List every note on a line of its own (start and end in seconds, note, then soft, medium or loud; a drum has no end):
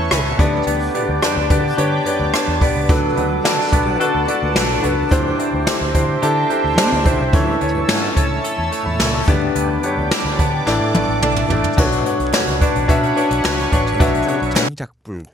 0.00 0.39 D3 medium
0.00 0.45 E3 medium
0.00 0.39 A3 medium
0.00 0.10 C#4 medium
0.00 0.41 C#4 medium
0.00 0.41 E4 medium
0.00 0.37 A4 medium
0.00 0.41 A4 medium
0.00 0.45 A4 medium
0.00 0.39 B4 loud
0.00 0.37 C#5 medium
0.00 0.41 C#5 loud
0.00 0.35 E5 medium
0.00 0.41 E5 medium
0.00 0.11 C#6 medium
0.00 0.37 C#6 medium
0.11 0.32 C#2 medium
0.11 0.45 C#4 medium
0.11 0.24 B5 medium
0.11 cross-stick loud
0.11 closed hi-hat medium
0.25 0.52 A5 medium
0.38 0.60 D2 medium
0.38 1.18 D3 medium
0.38 0.67 B3 medium
0.38 0.87 D4 medium
0.38 0.87 G4 medium
0.38 5.07 B4 medium
0.38 0.87 B4 medium
0.38 2.87 D5 medium
0.38 0.88 D5 medium
0.38 2.87 G5 medium
0.38 7.30 D6 medium
0.38 kick medium
0.38 closed hi-hat medium
0.67 0.88 D2 loud
0.67 0.94 B3 medium
0.67 closed hi-hat medium
0.94 1.50 B3 medium
0.94 1.18 D4 medium
0.94 1.19 G4 medium
0.94 1.19 B4 medium
0.94 1.19 D5 medium
0.94 closed hi-hat medium
1.08 1.19 D2 medium
1.22 1.46 D4 medium
1.22 2.33 D4 medium
1.22 1.46 G4 medium
1.22 1.46 B4 medium
1.22 1.47 D5 medium
1.22 cross-stick loud
1.22 closed hi-hat medium
1.36 1.47 D2 medium
1.50 1.71 D3 loud
1.50 2.06 B3 medium
1.50 1.74 D4 medium
1.50 1.74 G4 medium
1.50 1.74 B4 medium
1.50 1.75 D5 medium
1.50 kick medium
1.50 closed hi-hat medium
1.77 1.99 D3 medium
1.77 2.02 D4 medium
1.77 2.02 G4 medium
1.77 2.95 G4 medium
1.77 2.02 B4 medium
1.77 2.02 C#5 loud
1.77 closed hi-hat medium
2.06 2.61 B3 medium
2.06 2.30 D4 medium
2.06 2.30 G4 medium
2.06 2.30 B4 medium
2.06 2.30 D5 medium
2.06 closed hi-hat medium
2.20 2.30 D2 medium
2.33 2.58 D4 medium
2.33 3.44 D4 medium
2.33 2.58 G4 medium
2.33 2.58 B4 medium
2.33 2.58 C#5 medium
2.33 cross-stick loud
2.33 closed hi-hat medium
2.48 2.58 E2 medium
2.61 2.72 B1 medium
2.61 3.16 B3 medium
2.61 2.85 D4 medium
2.61 2.85 G4 medium
2.61 2.86 B4 medium
2.61 2.86 D5 medium
2.61 kick medium
2.61 open hi-hat medium
2.75 2.86 C#2 medium
2.89 3.10 D2 medium
2.89 3.69 D3 medium
2.89 5.11 F#3 medium
2.89 3.13 D4 medium
2.89 3.13 F#4 medium
2.89 3.14 A4 medium
2.89 3.14 B4 loud
2.89 5.09 F#5 medium
2.89 5.09 A5 medium
2.89 kick loud
2.89 closed hi-hat medium
3.17 3.38 D2 medium
3.17 3.71 B3 medium
3.17 3.41 D4 medium
3.17 3.41 F#4 medium
3.17 3.41 A4 medium
3.17 3.41 B4 medium
3.17 closed hi-hat medium
3.44 3.69 D4 medium
3.44 4.56 D4 medium
3.44 3.69 F#4 medium
3.44 3.69 A4 medium
3.44 3.69 D5 medium
3.44 snare loud
3.44 closed hi-hat medium
3.72 3.93 B1 medium
3.72 4.27 B3 medium
3.72 3.96 D4 medium
3.72 3.96 F#4 medium
3.72 3.97 A4 medium
3.72 3.97 B4 medium
3.72 kick medium
3.72 closed hi-hat medium
4.00 4.24 D4 loud
4.00 4.24 F#4 medium
4.00 4.24 A4 medium
4.00 5.17 A4 medium
4.00 4.24 B4 loud
4.00 closed hi-hat medium
4.15 4.25 D2 medium
4.27 4.83 B3 medium
4.27 4.51 D4 medium
4.27 4.52 F#4 medium
4.27 4.52 A4 medium
4.27 4.52 D5 medium
4.27 closed hi-hat medium
4.42 4.53 D2 medium
4.55 4.77 B1 medium
4.55 4.80 D4 medium
4.55 5.42 D4 medium
4.55 4.80 F#4 medium
4.55 4.80 A4 medium
4.55 4.80 B4 medium
4.55 snare loud
4.55 closed hi-hat medium
4.83 5.04 C#2 medium
4.83 5.17 B3 medium
4.83 5.07 D4 medium
4.83 5.07 F#4 medium
4.83 5.08 A4 medium
4.83 5.08 B4 medium
4.83 closed hi-hat medium
5.11 5.32 D2 loud
5.11 5.91 D3 medium
5.11 7.32 E3 medium
5.11 5.35 D4 loud
5.11 5.35 E4 medium
5.11 5.35 G4 medium
5.11 7.31 C5 medium
5.11 5.36 C5 loud
5.11 9.24 E5 medium
5.11 7.31 G5 medium
5.11 kick loud
5.11 closed hi-hat medium
5.38 5.93 C4 medium
5.38 5.63 D4 medium
5.38 5.63 E4 medium
5.38 5.63 G4 medium
5.38 5.63 D5 medium
5.38 closed hi-hat medium
5.53 5.64 D2 medium
5.66 5.91 D4 medium
5.66 6.77 D4 medium
5.66 5.91 E4 medium
5.66 5.91 G4 medium
5.66 5.91 C5 medium
5.66 snare loud
5.66 closed hi-hat medium
5.81 5.91 D2 medium
5.94 6.16 D3 medium
5.94 6.49 C4 medium
5.94 6.18 D4 medium
5.94 6.19 E4 medium
5.94 6.19 G4 medium
5.94 6.19 C5 medium
5.94 kick medium
5.94 closed hi-hat medium
6.22 6.43 D3 loud
6.22 6.46 D4 loud
6.22 6.46 E4 loud
6.22 7.39 G4 medium
6.22 6.47 G4 medium
6.22 6.47 A4 loud
6.22 closed hi-hat medium
6.50 7.04 C4 medium
6.50 6.74 D4 medium
6.50 6.74 E4 medium
6.50 6.74 G4 medium
6.50 6.75 A4 medium
6.50 closed hi-hat medium
6.64 6.75 D2 medium
6.77 7.02 D4 medium
6.77 7.39 D4 medium
6.77 7.02 E4 medium
6.77 7.02 G4 medium
6.77 7.02 C5 medium
6.77 snare loud
6.77 closed hi-hat medium
6.92 7.02 D2 medium
7.05 7.16 B1 medium
7.05 7.39 C4 medium
7.05 7.29 D4 medium
7.05 7.30 E4 medium
7.05 7.30 G4 medium
7.05 7.30 C5 medium
7.05 kick medium
7.05 closed hi-hat medium
7.20 7.30 C2 medium
7.33 7.54 D2 loud
7.33 8.13 D3 medium
7.33 9.33 E3 medium
7.33 7.57 C#4 loud
7.33 7.57 E4 medium
7.33 7.58 A4 medium
7.33 9.26 C#5 medium
7.33 7.58 C#5 loud
7.33 9.26 A5 medium
7.33 9.26 E6 medium
7.33 kick loud
7.33 closed hi-hat medium
7.60 7.82 D2 medium
7.60 8.15 A3 medium
7.60 7.85 C#4 medium
7.60 7.85 E4 medium
7.60 7.85 A4 medium
7.60 7.85 C#5 medium
7.60 closed hi-hat medium
7.88 8.13 C#4 medium
7.88 8.99 C#4 medium
7.88 8.13 E4 medium
7.88 8.13 A4 medium
7.88 8.13 C#5 medium
7.88 snare loud
7.88 closed hi-hat medium
8.16 8.38 C#2 medium
8.16 8.71 A3 medium
8.16 8.40 C#4 medium
8.16 8.40 E4 medium
8.16 8.41 A4 medium
8.16 8.41 C#5 medium
8.16 kick medium
8.16 closed hi-hat medium
8.44 9.33 A4 medium
8.44 closed hi-hat medium
8.58 8.69 E2 medium
8.58 8.85 A5 medium
8.72 9.27 A3 medium
8.72 closed hi-hat medium
8.86 8.97 E2 medium
8.86 8.99 B5 medium
9.00 9.21 C#2 medium
9.00 9.33 C#4 medium
9.00 9.13 C#6 medium
9.00 snare loud
9.00 closed hi-hat medium
9.14 9.40 A5 medium
9.27 9.49 D2 medium
9.27 10.07 D3 medium
9.27 9.55 B3 medium
9.27 9.76 D4 medium
9.27 9.76 G4 medium
9.27 10.65 B4 medium
9.27 9.76 B4 medium
9.27 11.75 D5 medium
9.27 9.76 D5 medium
9.27 10.65 G5 medium
9.27 11.75 D6 medium
9.27 kick loud
9.27 closed hi-hat medium
9.55 9.77 D2 loud
9.55 9.83 B3 medium
9.55 closed hi-hat medium
9.83 10.38 B3 medium
9.83 10.07 D4 medium
9.83 10.08 G4 medium
9.83 10.08 B4 medium
9.83 10.08 C#5 medium
9.83 closed hi-hat medium
9.97 10.08 D2 medium
10.11 11.23 D4 medium
10.11 snare loud
10.11 closed hi-hat medium
10.25 10.35 D2 medium
10.25 10.38 B5 medium
10.39 10.60 D3 medium
10.39 10.73 B3 medium
10.39 10.52 A5 medium
10.39 kick medium
10.39 closed hi-hat medium
10.53 10.79 G5 medium
10.66 10.77 A1 loud
10.66 11.46 A2 medium
10.66 11.78 E3 medium
10.66 10.90 D4 loud
10.66 10.91 E4 medium
10.66 11.77 A4 medium
10.66 10.91 A4 medium
10.66 10.91 D5 loud
10.66 11.77 E5 medium
10.66 snare medium
10.81 10.91 A2 medium
10.94 11.05 A1 medium
10.94 11.50 A3 medium
10.94 11.18 D4 medium
10.94 11.19 E4 medium
10.94 11.19 A4 medium
10.94 11.19 D5 medium
10.94 high tom medium
11.08 11.19 A1 medium
11.22 11.43 B1 medium
11.22 11.46 D4 medium
11.22 12.37 D4 medium
11.22 11.46 E4 medium
11.22 11.47 A4 medium
11.22 11.47 D5 medium
11.22 mid tom medium
11.36 mid tom medium
11.50 11.61 A1 medium
11.50 11.84 A3 medium
11.50 11.74 D4 medium
11.50 11.74 E4 medium
11.50 11.74 A4 medium
11.50 11.74 D5 medium
11.50 floor tom medium
11.64 floor tom medium
11.77 11.99 B1 loud
11.77 12.57 B2 medium
11.77 12.06 F#3 medium
11.77 12.02 D4 loud
11.77 12.02 F#4 medium
11.77 12.02 B4 medium
11.77 14.69 B4 medium
11.77 14.69 C#5 medium
11.77 12.02 C#5 loud
11.77 13.98 F#5 medium
11.77 14.69 C#6 medium
11.77 kick loud
11.77 crash medium
11.92 closed hi-hat medium
12.05 14.00 F#3 medium
12.05 12.29 D4 medium
12.05 12.30 F#4 medium
12.05 12.30 B4 medium
12.05 12.30 C#5 medium
12.05 closed hi-hat medium
12.20 12.30 B1 medium
12.20 closed hi-hat soft
12.33 12.89 C#4 medium
12.33 12.57 D4 medium
12.33 12.57 F#4 medium
12.33 12.58 B4 medium
12.33 12.58 C#5 medium
12.33 snare loud
12.33 clap medium
12.47 12.58 C#2 medium
12.47 closed hi-hat medium
12.60 12.85 D4 medium
12.60 13.16 D4 medium
12.60 12.85 F#4 medium
12.60 12.85 B4 medium
12.60 12.86 D5 medium
12.60 kick medium
12.60 closed hi-hat medium
12.75 12.86 B1 medium
12.75 closed hi-hat medium
12.88 13.10 B2 loud
12.88 13.45 C#4 medium
12.88 13.13 D4 loud
12.88 13.13 F#4 loud
12.88 13.13 B4 medium
12.88 13.13 E5 loud
12.88 kick medium
12.88 closed hi-hat medium
13.03 closed hi-hat soft
13.16 13.40 D4 medium
13.16 13.72 D4 medium
13.16 13.41 F#4 medium
13.16 13.41 B4 medium
13.16 13.41 C#5 medium
13.16 closed hi-hat medium
13.31 13.41 B1 medium
13.31 closed hi-hat medium
13.44 13.65 C#2 medium
13.44 14.56 C#4 medium
13.44 13.68 D4 medium
13.44 13.68 F#4 medium
13.44 13.69 B4 medium
13.44 13.69 C#5 medium
13.44 snare loud
13.44 clap medium
13.58 closed hi-hat medium
13.72 13.93 A1 medium
13.72 13.96 D4 medium
13.72 14.69 D4 medium
13.72 13.96 F#4 medium
13.72 13.97 B4 medium
13.72 13.97 C#5 medium
13.72 kick medium
13.72 closed hi-hat medium
13.87 closed hi-hat soft
14.00 14.21 B1 loud
14.00 14.69 B2 medium
14.00 14.28 F#3 medium
14.00 14.24 D4 loud
14.00 14.24 F#4 medium
14.00 14.24 B4 medium
14.00 14.69 E5 medium
14.00 14.24 E5 loud
14.00 kick loud
14.00 closed hi-hat medium
14.14 closed hi-hat medium
14.27 14.69 F#3 medium
14.27 14.52 D4 medium
14.27 14.52 F#4 medium
14.27 14.52 B4 medium
14.27 14.52 C#5 medium
14.27 closed hi-hat medium
14.42 14.52 B1 medium
14.42 closed hi-hat soft
14.55 14.69 C#4 medium
14.55 14.69 D4 medium
14.55 14.69 F#4 medium
14.55 14.69 B4 medium
14.55 14.69 C#5 medium
14.55 snare loud
14.55 clap medium